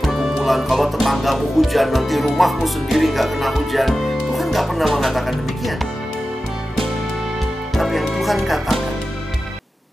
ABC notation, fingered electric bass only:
X:1
M:6/8
L:1/8
Q:3/8=62
K:Dmix
V:1 name="Fingered electric bass" clef=bass
D,,2 A,,, A,,,3 | C,,2 G,,, G,,,3 | D,,2 A,,, A,,,3 | D,,2 A,,, A,,,3 |
A,,,2 E,,, G,,,3 |]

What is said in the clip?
pergumulan. Kalau tetanggamu hujan, nanti rumahmu sendiri nggak kena hujan. Tuhan nggak pernah mengatakan demikian. Tapi yang Tuhan katakan,